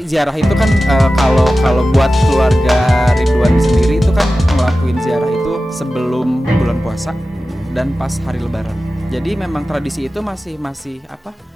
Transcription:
0.42 0.64 C2 loud
0.42 0.70 G2 loud
0.42 0.70 C3 loud
0.42 3.41 E3 medium
0.42 0.70 E3 loud
0.42 3.41 G3 medium
0.42 3.41 C4 medium
0.42 1.95 E4 medium
0.42 3.42 G4 medium
0.42 3.42 C5 medium
0.42 1.15 E5 loud
0.42 1.94 E5 loud
0.42 kick loud
0.42 closed hi-hat medium
0.62 0.71 D2 loud
0.62 1.48 G4 medium
0.62 1.47 G5 medium
0.62 closed hi-hat medium
0.67 closed hi-hat medium
0.72 0.99 C2 loud
0.72 kick medium
0.72 closed hi-hat medium
0.76 closed hi-hat soft
0.81 closed hi-hat medium
1.00 1.36 C2 loud
1.00 2.57 B4 medium
1.00 2.35 B5 medium
1.00 kick medium
1.00 closed hi-hat medium
1.19 2.14 A4 medium
1.19 1.37 G5 medium
1.19 2.13 A5 medium
1.19 clap loud
1.19 closed hi-hat medium
1.38 1.92 C2 loud
1.38 1.56 A5 medium
1.38 kick loud
1.38 closed hi-hat medium
1.47 2.32 G4 medium
1.47 2.32 G5 medium
1.47 clap medium
1.57 1.74 G5 medium
1.57 closed hi-hat medium
1.66 cross-stick medium
1.75 1.93 C6 medium
1.94 2.21 C2 loud
1.94 4.56 E4 medium
1.94 3.67 E5 loud
1.94 2.66 A5 loud
1.94 kick loud
1.94 closed hi-hat medium
2.13 3.08 A4 medium
2.13 3.07 A5 medium
2.13 open hi-hat medium
2.23 2.50 C2 loud
2.23 kick medium
2.32 4.68 G4 medium
2.32 3.87 G5 medium
2.32 closed hi-hat medium
2.51 2.81 C2 loud
2.51 2.94 C5 medium
2.51 2.94 C6 medium
2.51 kick medium
2.51 closed hi-hat medium
2.70 2.88 G5 medium
2.70 clap loud
2.70 closed hi-hat medium
2.79 2.88 C3 loud
2.88 3.07 C2 loud
2.88 3.70 B4 medium
2.88 3.07 F5 medium
2.88 3.70 B5 medium
2.88 kick loud
2.88 closed hi-hat medium
3.07 3.44 C2 loud
3.07 3.46 A4 medium
3.07 3.25 E5 medium
3.07 3.45 A5 medium
3.07 kick loud
3.07 closed hi-hat medium
3.17 closed hi-hat medium
3.26 3.44 D5 medium
3.26 closed hi-hat medium
3.44 3.72 A1 loud
3.44 3.72 A2 loud
3.44 3.72 C3 loud
3.44 6.43 E3 medium
3.44 3.72 E3 loud
3.44 6.43 A3 medium
3.44 6.43 C4 medium
3.44 6.43 A4 medium
3.44 4.97 A4 medium
3.44 6.44 C5 medium
3.44 4.90 A5 loud
3.44 kick loud
3.44 closed hi-hat medium
3.64 4.49 C5 medium
3.64 4.49 C6 medium
3.64 closed hi-hat medium
3.69 closed hi-hat medium
3.73 4.01 A1 loud
3.73 kick medium
3.73 closed hi-hat medium
3.78 closed hi-hat soft
3.83 closed hi-hat medium
4.02 4.38 A1 loud
4.02 5.75 E5 medium
4.02 5.16 E6 medium
4.02 kick medium
4.02 closed hi-hat medium
4.21 5.15 D5 medium
4.21 5.15 D6 medium
4.21 clap loud
4.21 closed hi-hat medium
4.40 4.94 E2 loud
4.40 kick loud
4.40 closed hi-hat medium
4.49 5.34 C5 medium
4.49 5.33 C6 medium
4.49 clap medium
4.59 closed hi-hat medium
4.68 cross-stick medium
4.96 7.17 A4 medium
4.96 6.41 A5 loud
5.15 5.53 D5 medium
5.15 5.52 D6 medium
5.34 5.91 C5 medium
5.34 5.90 C6 medium
5.53 7.38 D5 medium
5.53 6.75 D6 medium
5.90 6.47 C5 medium
5.90 7.21 C6 medium
6.47 10.25 C2 medium
6.47 10.25 G2 medium
6.47 10.25 E3 loud
6.47 8.45 C5 medium

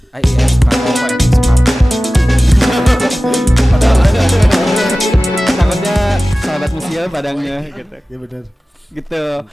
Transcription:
0.24 0.65 B1 loud
0.24 0.71 B3 loud
0.24 kick loud
0.24 closed hi-hat soft
0.24 closed hi-hat loud
0.38 snare soft
0.48 closed hi-hat medium
0.62 kick loud
0.62 closed hi-hat soft
0.72 0.84 B3 loud
0.72 snare loud
0.72 clap loud
0.72 closed hi-hat medium
0.72 closed hi-hat soft
0.85 0.95 B3 medium
0.85 snare medium
0.95 1.04 B4 medium
0.95 closed hi-hat medium
1.08 1.32 D4 medium
1.08 1.16 B4 medium
1.08 closed hi-hat soft
1.20 1.36 B1 loud
1.20 closed hi-hat medium
1.20 closed hi-hat soft
1.33 1.79 B3 loud
1.33 kick medium
1.43 1.59 B1 medium
1.43 closed hi-hat medium
1.57 closed hi-hat soft
1.67 snare loud
1.67 clap loud
1.67 closed hi-hat soft
1.67 closed hi-hat medium
1.80 1.90 B3 medium
1.80 kick medium
1.91 2.03 A3 loud
1.91 closed hi-hat medium
2.04 2.14 E4 medium
2.04 closed hi-hat soft
2.15 2.57 B1 loud
2.15 2.62 B3 loud
2.15 2.23 C#5 medium
2.15 kick loud
2.15 closed hi-hat soft
2.15 closed hi-hat medium
2.28 2.35 C#5 medium
2.28 snare soft
2.38 closed hi-hat medium
2.38 open hi-hat medium
2.52 kick loud
2.52 closed hi-hat soft
2.62 2.75 B3 loud
2.62 snare loud
2.62 clap loud
2.62 closed hi-hat medium
2.62 closed hi-hat soft
2.76 2.85 B3 medium
2.86 2.95 A4 medium
2.86 kick loud
2.86 closed hi-hat medium
3.00 3.22 D4 medium
3.00 3.06 A4 medium
3.00 snare soft
3.00 closed hi-hat soft
3.10 closed hi-hat soft
3.10 closed hi-hat medium
3.24 3.69 B3 loud
3.34 closed hi-hat medium
3.47 3.99 B1 medium
3.47 closed hi-hat soft
3.57 snare loud
3.57 clap loud
3.57 closed hi-hat medium
3.57 closed hi-hat soft
3.71 3.80 B3 medium
3.71 kick loud
3.81 3.93 A3 loud
3.81 snare medium
3.81 closed hi-hat medium
3.95 4.04 E4 medium
3.95 closed hi-hat soft
4.05 4.46 F#1 loud
4.05 7.82 F#3 medium
4.05 4.51 F#3 loud
4.05 7.82 A3 medium
4.05 7.82 C#4 medium
4.05 7.82 E4 medium
4.05 5.94 A4 medium
4.05 kick loud
4.05 closed hi-hat medium
4.05 closed hi-hat soft
4.20 snare soft
4.29 closed hi-hat medium
4.42 kick medium
4.42 closed hi-hat soft
4.53 4.65 F#3 loud
4.53 snare loud
4.53 clap loud
4.53 closed hi-hat medium
4.53 closed hi-hat soft
4.66 4.75 F#3 medium
4.66 snare medium
4.76 4.85 B4 medium
4.76 closed hi-hat medium
4.90 5.12 A3 medium
4.90 4.97 B4 medium
4.90 closed hi-hat soft
5.00 closed hi-hat soft
5.00 closed hi-hat loud
5.14 5.60 F#3 loud
5.14 kick medium
5.24 closed hi-hat medium
5.37 5.49 E5 medium
5.37 closed hi-hat soft
5.48 snare loud
5.48 clap loud
5.48 closed hi-hat soft
5.48 closed hi-hat medium
5.61 5.71 F#3 medium
5.61 kick loud
5.72 5.84 E3 loud
5.72 closed hi-hat medium
5.85 5.95 B3 medium
5.85 closed hi-hat soft
5.95 6.37 F#1 loud
5.95 6.42 F#3 loud
5.95 7.84 G#4 medium
5.95 kick loud
5.95 closed hi-hat soft
5.95 closed hi-hat medium
6.09 snare soft
6.19 closed hi-hat medium
6.19 open hi-hat medium
6.33 6.67 C#5 medium
6.33 kick medium
6.33 closed hi-hat soft
6.43 6.55 F#3 loud
6.43 snare loud
6.43 clap loud
6.43 closed hi-hat soft
6.43 closed hi-hat medium
6.57 6.66 F#3 medium
6.67 kick loud
6.67 closed hi-hat medium
6.80 7.03 A3 medium
6.80 snare soft
6.80 closed hi-hat soft
6.91 closed hi-hat soft
6.91 closed hi-hat medium
7.04 7.14 F#3 loud
7.15 closed hi-hat medium
7.28 closed hi-hat soft
7.39 snare loud
7.39 clap loud
7.39 closed hi-hat soft
7.39 closed hi-hat loud
7.52 7.61 E3 medium
7.52 kick loud
7.62 7.79 A1 loud
7.62 7.74 A3 medium
7.62 snare medium
7.62 closed hi-hat medium
7.76 7.85 F#4 medium
7.76 closed hi-hat soft

